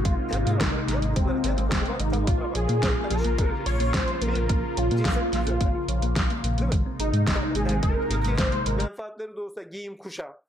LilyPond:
<<
  \new Staff \with { instrumentName = "Analog synth lead" } { \time 4/4 \key bes \minor \tempo 4 = 108 f'4 ees'4 c'4. ees'8 | f'8 aes'4 bes'4 des''8 c''8 bes'8~ | bes'8 f'8 f'2~ f'8 r8 | r8 ees'4 aes'8 bes'4 c''8 bes'8 | }
  \new Staff \with { instrumentName = "Synth arpeggio sound" } { \time 4/4 \key bes \minor aes16 c'16 aes'16 aes16 bes16 aes16 aes16 aes16 aes16 c'16 aes'16 aes16 bes16 aes16 aes16 aes16 | bes16 f'16 des''16 bes16 des'16 bes16 bes16 bes16 bes16 f'16 des''16 bes16 des'16 bes16 bes16 bes16 | bes16 f'16 des''16 bes16 des'16 bes16 bes16 bes16 bes16 f'16 des''16 bes16 des'16 bes16 bes16 bes16 | aes16 c'16 aes'16 aes16 bes16 aes16 aes16 aes16 aes16 c'16 aes'16 aes16 bes16 aes16 aes16 aes16 | }
  \new Staff \with { instrumentName = "Analog synth pad" } { \clef bass \time 4/4 \key bes \minor << { <c aes ees'>1 | <des f f'>1~ | <des f f'>1 | <c aes ees'>1 | } \\ { bes1~ | bes1~ | bes1 | bes1 | } >> }
  \new Staff \with { instrumentName = "Detuned saw bass" } { \clef bass \time 4/4 \key bes \minor aes,,16 r16 aes,,16 aes,16 aes,,16 r16 aes,,16 aes,,16 ges,,16 r16 aes,,16 aes,,16 ges,,16 r16 aes,,16 aes,,16 | bes,,16 r16 bes,,16 bes,16 bes,,16 r16 bes,,16 bes,,16 aes,,16 r16 bes,,16 bes,,16 bes,,16 r16 bes,,16 bes,,16 | bes,,16 r16 bes,,16 bes,16 bes,,16 r16 bes,,16 bes,,16 aes,,16 r16 bes,,16 bes,,16 bes,,16 r16 bes,,16 bes,,16 | aes,,16 r16 aes,,16 aes,16 aes,,16 r16 aes,,16 aes,,16 ges,,16 r16 aes,,16 aes,,16 aes,,16 r16 aes,,16 aes,,16 | }
  \new DrumStaff \with { instrumentName = "Drums" } \drummode { \time 4/4 <hh bd>8 hh16 hh16 <hh bd sn>8 <hh sn>16 hh16 <hh bd>8 hh16 hh16 <hh bd sn>16 hh16 hh16 hh16 | <hh bd>8 hh16 hh16 <hh bd sn>8 hh16 hh16 <hh bd>8 hh16 hh16 <hh bd sn>16 hh16 hh16 hh16 | <hh bd>8 hh16 hh16 <hh bd sn>8 <hh sn>16 hh16 <hh bd>8 hh16 hh16 <hh bd sn>16 hh16 hh16 hh16 | <hh bd>8 hh16 hh16 <hh bd sn>8 hh16 hh16 <hh bd>8 hh16 hh16 <hh bd sn>16 hh16 hh16 hh16 | }
>>